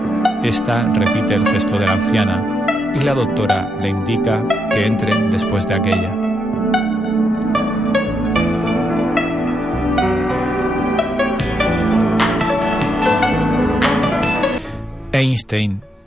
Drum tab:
HH |------------------------|------------------------|------------------------|------------------------|
CP |------------------------|------------------------|------------------------|------------------------|
BD |------------------------|------------------------|------------------------|------------------------|

HH |------------------------|------------------------|------------------------|x--x--x--x--x--x--x--xxx|
CP |------------------------|------------------------|------------------------|------------x-----------|
BD |------------------------|------------------------|------------------------|o--------------o-----o--|

HH |x--x--x--o--x--x--x--xx-|
CP |------------x-----------|
BD |---------------o--o-----|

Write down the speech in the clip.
Esta repite el gesto de la anciana y la doctora le indica que entre después de aquella. Einstein,